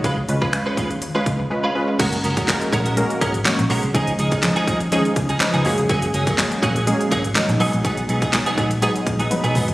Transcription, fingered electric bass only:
X:1
M:4/4
L:1/16
Q:1/4=123
K:F#
V:1 name="Fingered electric bass" clef=bass
C,,2 C,,3 z D,,3 z C,,2 z4 | F,,,2 F,,,3 z A,,,3 z G,,,2 z A,,, B,,, ^B,,, | C,,2 C,,3 z D,,3 z C,,2 z C,, F,,, E,,, | F,,,2 F,,,3 z A,,,3 z G,,,2 z A,,, B,,, A,,, |
z2 B,,,3 z A,,,3 z A,,,2 z B,,, =E,,, ^E,,, |]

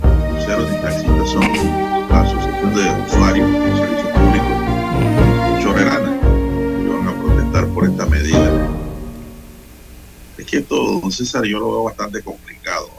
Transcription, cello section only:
X:1
M:4/4
L:1/16
Q:1/4=116
K:Eb
V:1 name="Cello section"
E8 B4 G4 | G8 D8 | G4 F3 E F4 _D3 C | B,12 z4 |
E2 z12 z2 |]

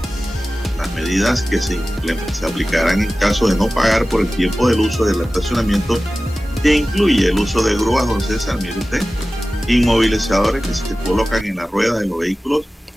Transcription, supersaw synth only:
X:1
M:4/4
L:1/16
Q:1/4=147
K:Fm
V:1 name="Supersaw synth"
[A,DFBf]3 [A,DFBg]3 [A,DFBf]3 [A,DFBf]4 [A,DFBg]3 | [A,EGBf]3 [A,EGB]3 [Ef]3 [A,EGBf]4 [A,EGBg]3 | [B,EGdf]3 [B,EGdg]3 G3 [B,EGdf]4 [B,EGdg]3 | [B,DFce]3 [B,DFcf]3 [B,DFce]3 [B,DFce]4 [B,DFcf]3 |
[A,DFBf]3 [A,DFBg]3 [A,FBf]3 [A,DFBf]4 [A,DFBg]3 | [A,EGBf]3 [A,E]3 [A,G]3 [A,EGBf]4 [A,EGBg]3 | [B,EGdf]3 [B,EGdg]3 [B,Gd]3 [B,EGdf]4 [B,EGdg]3 |]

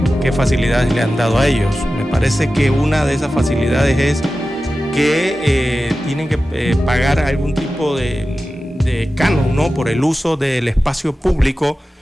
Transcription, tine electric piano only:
X:1
M:4/4
L:1/8
Q:"Swing 16ths" 1/4=72
K:Fdor
V:1 name="Tine electric piano"
[F,CGAe]8 | [B,EFGd]8 | [F,CGAe]6 [F,CGAf]2 |]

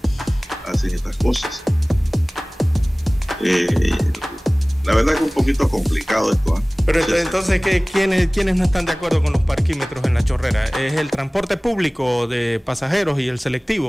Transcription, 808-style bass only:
X:1
M:4/4
L:1/16
Q:"Swing 16ths" 1/4=129
K:D
V:1 name="808-style bass" clef=bass
E,,, z E,,, z3 E,,,6 z2 D,, z | D,, z D,, z3 D,,6 z3 D,, | C,, z C,, z3 C,,6 z2 F,,, z | F,,, z F,,, z3 F,,,6- F,,, A,,, F,,, z |
E,,, z E,,, z3 E,,,6 z2 D,, z | D,, z D,, z3 D,,6 z4 |]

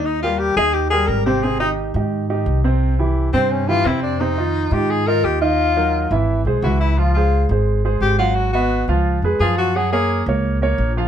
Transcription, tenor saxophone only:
X:1
M:4/4
L:1/8
Q:1/4=173
K:Eb
V:1 name="Tenor saxophone"
E F G A G A B G | [K:Ab] A E z6 | z3 C D F =E =D | E3 G A B G F- |
F4 z2 _G =E | F F2 z3 G F | _G G2 z3 A G | A A2 z4 z |]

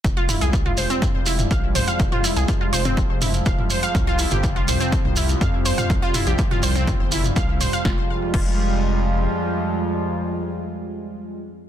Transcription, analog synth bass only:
X:1
M:4/4
L:1/16
Q:1/4=123
K:Fm
V:1 name="Analog synth bass" clef=bass
F,,,3 C,,3 F,,, z2 F,,,3 B,,,3 z | F,,, z2 C,, z2 F,,,3 F,,,3 F,,, z3 | C,,3 G,,,3 C,, z2 C,,3 F,,3 z | C,, z2 B,,, z2 C,,3 G,,,3 C,,3 z |
F,,, z3 F,,,8 z4 | z16 |]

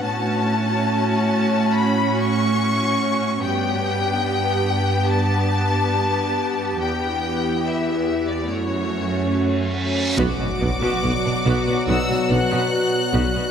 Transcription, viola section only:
X:1
M:4/4
L:1/16
Q:1/4=71
K:Bm
V:1 name="Viola section"
[CF]16 | [B,G]16- | [B,G]8 [A,F]6- [A,F] z | [B,F] [B,F] [B,D] [B,F] [B,F] [B,D] [B,F] [B,F] [B,F] [B,F] [B,D] [B,F] z2 [B,F] [B,F] |]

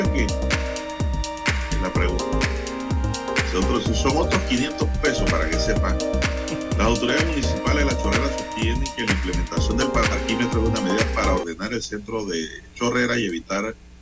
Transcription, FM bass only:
X:1
M:4/4
L:1/16
Q:"Swing 16ths" 1/4=126
K:Cm
V:1 name="FM bass" clef=bass
C,, C,, z C,, z4 z G,,, z4 A,,, z | A,,, A,,, z A,,, z4 z A,, z4 C,, z | E,, E,, z E,, z4 z E,,, z E,,,3 B,,, E,,, | C,, C,, z C,, z4 z G,,, z4 E,, z |
C,, C,, z C,, z4 z G,,, z4 A,,, z | A,,, A,,, z A,,, z4 z A,, z4 C,, z |]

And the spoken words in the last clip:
Es que es la pregunta. son otros 500 pesos para que sepa. Las autoridades municipales de La Chorrera sostienen que la implementación del parquímetro es una medida para ordenar el centro de Chorrera y evitar